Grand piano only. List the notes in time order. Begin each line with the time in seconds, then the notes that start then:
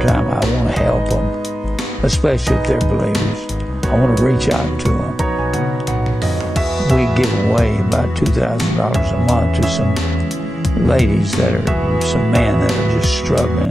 Already playing: B2 B3 D#4 F#4 C#5
0.76 G#2 B3 D#4 G#4 D#5
2.46 B3 D#4 G#4 D#5
3.83 B2 B3 D#4 F#4 C#5
4.85 C#6
5.19 B3 D#4 F#4 C#5 A#5
5.39 G#5
5.54 F#5
5.88 F#5
6.22 D#5
6.56 E3 B3 F#4 G#4 E5
6.89 B3 F#4 G#4 E5
8.94 E3 C#4 E4 G#4 E5
9.62 C#4 E4 G#4 E5
11.67 E3 B3 F#4 G#4 E5
12.35 B3 F#4 G#4 E5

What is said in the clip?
time, I want to help them, especially if they're believers. I want to reach out to them. We give away about $2,000 a month to some ladies that are, some men that are just struggling